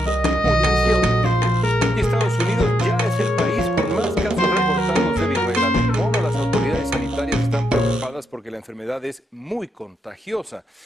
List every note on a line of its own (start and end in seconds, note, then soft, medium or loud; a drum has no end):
0.00 0.38 C2 medium
0.05 0.37 G3 medium
0.05 0.38 G4 medium
0.05 0.38 A#4 medium
0.05 1.26 D#5 loud
0.05 high conga soft
0.24 high bongo medium
0.24 high conga loud
0.24 high timbale medium
0.24 short guiro medium
0.44 0.99 B1 medium
0.44 0.61 D#3 medium
0.44 0.61 D#4 medium
0.44 0.61 D#5 medium
0.44 high bongo soft
0.44 high conga soft
0.44 short guiro medium
0.63 0.80 F#3 medium
0.63 0.81 F#4 medium
0.63 0.81 A4 medium
0.63 high bongo medium
0.63 high conga soft
0.63 low conga medium
0.63 high timbale medium
0.63 long guiro medium
0.63 claves medium
0.83 1.16 F#3 medium
0.83 1.17 F#4 medium
0.83 1.17 A4 medium
0.83 high bongo soft
0.83 high conga soft
1.02 1.96 A#1 medium
1.02 high bongo soft
1.02 low bongo medium
1.02 high conga medium
1.02 high timbale medium
1.02 short guiro medium
1.02 claves medium
1.23 1.39 F3 medium
1.23 1.40 F4 medium
1.23 1.63 C5 loud
1.23 1.40 F5 medium
1.23 high bongo soft
1.23 high conga medium
1.23 short guiro medium
1.42 1.59 F3 medium
1.42 1.59 F4 medium
1.42 1.60 F5 medium
1.42 high bongo medium
1.42 high conga soft
1.42 high timbale medium
1.42 long guiro medium
1.62 1.95 G#3 medium
1.62 1.95 G#4 medium
1.62 2.05 A#4 loud
1.62 1.95 A#4 medium
1.62 high conga soft
1.81 high bongo medium
1.81 high conga loud
1.81 high timbale medium
1.81 short guiro medium
1.81 claves medium
2.01 2.56 A#2 loud
2.01 2.34 G#3 medium
2.01 2.34 G#4 medium
2.01 2.25 G#4 medium
2.01 2.34 A#4 medium
2.01 high bongo soft
2.01 short guiro medium
2.21 2.64 A#4 medium
2.21 high bongo medium
2.21 high conga soft
2.21 high timbale medium
2.21 long guiro medium
2.40 2.57 F3 medium
2.40 2.57 F4 medium
2.40 2.57 F5 medium
2.40 high bongo soft
2.40 high conga soft
2.40 high timbale medium
2.40 claves medium
2.60 3.53 A#2 medium
2.60 2.76 G#3 medium
2.60 2.77 G#4 medium
2.60 2.83 G#4 medium
2.60 2.77 A#4 medium
2.60 high bongo soft
2.60 low bongo medium
2.60 high conga medium
2.60 short guiro medium
2.79 3.12 F3 medium
2.79 3.13 F4 medium
2.79 2.94 C5 medium
2.79 3.13 F5 medium
2.79 high bongo soft
2.79 high conga medium
2.79 high timbale medium
2.79 short guiro medium
2.94 3.02 C5 medium
2.99 4.18 C#5 medium
2.99 high bongo medium
2.99 high conga soft
2.99 high timbale medium
2.99 long guiro medium
2.99 claves medium
3.19 3.51 G#3 medium
3.19 3.52 G#4 medium
3.19 3.52 A#4 medium
3.19 high conga soft
3.38 high bongo medium
3.38 high conga loud
3.38 high timbale medium
3.38 short guiro medium
3.58 4.13 F2 medium
3.58 3.74 F3 medium
3.58 3.74 F4 medium
3.58 3.74 F5 medium
3.58 high bongo soft
3.58 high conga soft
3.58 short guiro medium
3.77 3.94 G#3 medium
3.77 3.94 G#4 medium
3.77 3.95 A#4 medium
3.77 high bongo medium
3.77 high conga soft
3.77 low conga medium
3.77 high timbale medium
3.77 long guiro medium
3.77 claves medium
3.91 high timbale medium
3.97 4.30 G#3 medium
3.97 4.30 G#4 medium
3.97 4.30 A#4 medium
3.97 high bongo soft
3.97 high conga soft
4.04 low timbale medium
4.17 5.10 D#2 medium
4.17 high bongo soft
4.17 low bongo medium
4.17 high conga medium
4.17 low timbale medium
4.17 short guiro medium
4.17 claves medium
4.31 low timbale medium
4.36 4.53 F#3 medium
4.36 4.53 F#4 medium
4.36 4.79 C5 loud
4.36 4.53 F#5 medium
4.36 high bongo soft
4.36 high conga medium
4.36 short guiro medium
4.44 low timbale medium
4.56 4.89 F#3 medium
4.56 4.89 F#4 medium
4.56 4.89 F#5 medium
4.56 high bongo medium
4.56 high conga soft
4.56 high timbale medium
4.56 long guiro medium
4.76 5.19 A#4 loud
4.76 high conga soft
4.95 5.28 A#3 medium
4.95 5.28 A#4 medium
4.95 5.29 C#5 medium
4.95 high bongo medium
4.95 high conga loud
4.95 high timbale medium
4.95 short guiro medium
4.95 claves medium
5.16 5.71 F#2 medium
5.16 5.36 G#4 medium
5.16 high bongo soft
5.16 short guiro medium
5.35 5.52 F#3 medium
5.35 5.52 F#4 medium
5.35 5.45 A#4 loud
5.35 5.52 F#5 medium
5.35 high bongo medium
5.35 high conga soft
5.35 high timbale medium
5.35 long guiro medium
5.55 5.88 A#3 medium
5.55 5.88 C#4 medium
5.55 5.88 A#4 medium
5.55 5.91 C5 loud
5.55 high bongo soft
5.55 high conga soft
5.55 high timbale medium
5.55 claves medium
5.74 6.67 A#1 medium
5.74 high bongo soft
5.74 low bongo medium
5.74 high conga medium
5.74 short guiro medium
5.89 5.98 A4 medium
5.94 6.26 G#3 medium
5.94 6.27 G#4 medium
5.94 7.33 A#4 medium
5.94 6.27 G#5 medium
5.94 high bongo soft
5.94 high timbale medium
5.94 short guiro medium
6.14 high bongo medium
6.14 high conga soft
6.14 high timbale medium
6.14 long guiro medium
6.14 claves medium
6.34 6.50 C#4 medium
6.34 6.50 C#5 medium
6.34 6.50 F5 medium
6.34 high conga soft
6.53 6.70 G#3 medium
6.53 6.70 G#4 medium
6.53 6.70 G#5 medium
6.53 high bongo medium
6.53 high conga medium
6.53 high timbale medium
6.53 short guiro medium
6.73 7.28 C#2 medium
6.73 7.06 C#4 medium
6.73 7.06 C#5 medium
6.73 7.06 F5 medium
6.73 high bongo soft
6.73 high conga soft
6.73 short guiro medium
6.92 high bongo medium
6.92 high conga soft
6.92 low conga medium
6.92 high timbale medium
6.92 long guiro medium
6.92 claves medium
7.12 7.45 C#4 medium
7.12 7.45 C#5 medium
7.12 7.45 F5 medium
7.12 high bongo soft
7.12 high conga soft
7.32 7.67 A#1 medium
7.32 high bongo soft
7.32 low bongo medium
7.32 high conga medium
7.32 high timbale medium
7.32 short guiro medium
7.32 claves medium
7.52 7.68 G#3 medium
7.52 7.68 G#4 medium
7.52 7.68 G#5 medium
7.52 high bongo soft
7.52 short guiro medium
7.71 7.90 A#1 medium
7.71 7.90 A#3 medium
7.71 7.90 F4 medium
7.71 7.90 G#4 medium
7.71 7.90 A#4 medium
7.71 7.91 C5 medium
7.71 7.90 C#5 medium
7.71 low bongo medium
7.71 low conga loud
7.71 low timbale medium
7.71 long guiro loud
7.71 claves medium